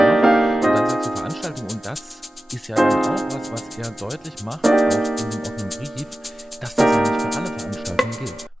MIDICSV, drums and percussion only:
0, 0, Header, 1, 2, 480
1, 0, Start_track
1, 0, Tempo, 535714
1, 559, Time_signature, 4, 2, 24, 8
1, 7588, End_track
2, 0, Start_track
2, 0, Title_t, "Drums"
2, 558, Note_on_c, 9, 82, 74
2, 647, Note_off_c, 9, 82, 0
2, 682, Note_on_c, 9, 82, 50
2, 772, Note_off_c, 9, 82, 0
2, 798, Note_on_c, 9, 82, 85
2, 887, Note_off_c, 9, 82, 0
2, 921, Note_on_c, 9, 82, 56
2, 1011, Note_off_c, 9, 82, 0
2, 1039, Note_on_c, 9, 82, 69
2, 1129, Note_off_c, 9, 82, 0
2, 1163, Note_on_c, 9, 82, 48
2, 1253, Note_off_c, 9, 82, 0
2, 1279, Note_on_c, 9, 82, 83
2, 1368, Note_off_c, 9, 82, 0
2, 1403, Note_on_c, 9, 82, 55
2, 1492, Note_off_c, 9, 82, 0
2, 1517, Note_on_c, 9, 82, 63
2, 1607, Note_off_c, 9, 82, 0
2, 1643, Note_on_c, 9, 82, 55
2, 1733, Note_off_c, 9, 82, 0
2, 1756, Note_on_c, 9, 82, 87
2, 1846, Note_off_c, 9, 82, 0
2, 1884, Note_on_c, 9, 82, 47
2, 1973, Note_off_c, 9, 82, 0
2, 1998, Note_on_c, 9, 82, 65
2, 2087, Note_off_c, 9, 82, 0
2, 2122, Note_on_c, 9, 82, 49
2, 2212, Note_off_c, 9, 82, 0
2, 2239, Note_on_c, 9, 82, 83
2, 2329, Note_off_c, 9, 82, 0
2, 2362, Note_on_c, 9, 82, 53
2, 2451, Note_off_c, 9, 82, 0
2, 2478, Note_on_c, 9, 82, 75
2, 2567, Note_off_c, 9, 82, 0
2, 2602, Note_on_c, 9, 82, 54
2, 2692, Note_off_c, 9, 82, 0
2, 2718, Note_on_c, 9, 82, 83
2, 2808, Note_off_c, 9, 82, 0
2, 2842, Note_on_c, 9, 82, 54
2, 2931, Note_off_c, 9, 82, 0
2, 2959, Note_on_c, 9, 82, 72
2, 3048, Note_off_c, 9, 82, 0
2, 3084, Note_on_c, 9, 82, 50
2, 3173, Note_off_c, 9, 82, 0
2, 3199, Note_on_c, 9, 82, 82
2, 3288, Note_off_c, 9, 82, 0
2, 3324, Note_on_c, 9, 82, 54
2, 3413, Note_off_c, 9, 82, 0
2, 3438, Note_on_c, 9, 82, 65
2, 3527, Note_off_c, 9, 82, 0
2, 3564, Note_on_c, 9, 82, 55
2, 3654, Note_off_c, 9, 82, 0
2, 3677, Note_on_c, 9, 82, 80
2, 3766, Note_off_c, 9, 82, 0
2, 3804, Note_on_c, 9, 82, 47
2, 3894, Note_off_c, 9, 82, 0
2, 3918, Note_on_c, 9, 82, 68
2, 4008, Note_off_c, 9, 82, 0
2, 4043, Note_on_c, 9, 82, 49
2, 4133, Note_off_c, 9, 82, 0
2, 4159, Note_on_c, 9, 82, 84
2, 4249, Note_off_c, 9, 82, 0
2, 4282, Note_on_c, 9, 82, 52
2, 4372, Note_off_c, 9, 82, 0
2, 4398, Note_on_c, 9, 82, 76
2, 4488, Note_off_c, 9, 82, 0
2, 4522, Note_on_c, 9, 82, 54
2, 4612, Note_off_c, 9, 82, 0
2, 4637, Note_on_c, 9, 82, 87
2, 4727, Note_off_c, 9, 82, 0
2, 4761, Note_on_c, 9, 82, 55
2, 4851, Note_off_c, 9, 82, 0
2, 4878, Note_on_c, 9, 82, 72
2, 4968, Note_off_c, 9, 82, 0
2, 5003, Note_on_c, 9, 82, 51
2, 5093, Note_off_c, 9, 82, 0
2, 5118, Note_on_c, 9, 82, 83
2, 5207, Note_off_c, 9, 82, 0
2, 5242, Note_on_c, 9, 82, 55
2, 5332, Note_off_c, 9, 82, 0
2, 5357, Note_on_c, 9, 82, 68
2, 5446, Note_off_c, 9, 82, 0
2, 5483, Note_on_c, 9, 82, 56
2, 5572, Note_off_c, 9, 82, 0
2, 5596, Note_on_c, 9, 82, 80
2, 5686, Note_off_c, 9, 82, 0
2, 5724, Note_on_c, 9, 82, 47
2, 5814, Note_off_c, 9, 82, 0
2, 5839, Note_on_c, 9, 82, 68
2, 5928, Note_off_c, 9, 82, 0
2, 5963, Note_on_c, 9, 82, 50
2, 6053, Note_off_c, 9, 82, 0
2, 6080, Note_on_c, 9, 82, 86
2, 6170, Note_off_c, 9, 82, 0
2, 6202, Note_on_c, 9, 82, 53
2, 6292, Note_off_c, 9, 82, 0
2, 6318, Note_on_c, 9, 82, 76
2, 6408, Note_off_c, 9, 82, 0
2, 6443, Note_on_c, 9, 82, 54
2, 6532, Note_off_c, 9, 82, 0
2, 6558, Note_on_c, 9, 82, 84
2, 6648, Note_off_c, 9, 82, 0
2, 6682, Note_on_c, 9, 82, 53
2, 6771, Note_off_c, 9, 82, 0
2, 6799, Note_on_c, 9, 82, 70
2, 6888, Note_off_c, 9, 82, 0
2, 6923, Note_on_c, 9, 82, 50
2, 7013, Note_off_c, 9, 82, 0
2, 7038, Note_on_c, 9, 82, 85
2, 7128, Note_off_c, 9, 82, 0
2, 7159, Note_on_c, 9, 37, 81
2, 7163, Note_on_c, 9, 82, 55
2, 7249, Note_off_c, 9, 37, 0
2, 7252, Note_off_c, 9, 82, 0
2, 7278, Note_on_c, 9, 82, 64
2, 7368, Note_off_c, 9, 82, 0
2, 7404, Note_on_c, 9, 82, 55
2, 7493, Note_off_c, 9, 82, 0
2, 7517, Note_on_c, 9, 82, 84
2, 7588, Note_off_c, 9, 82, 0
2, 7588, End_track
0, 0, End_of_file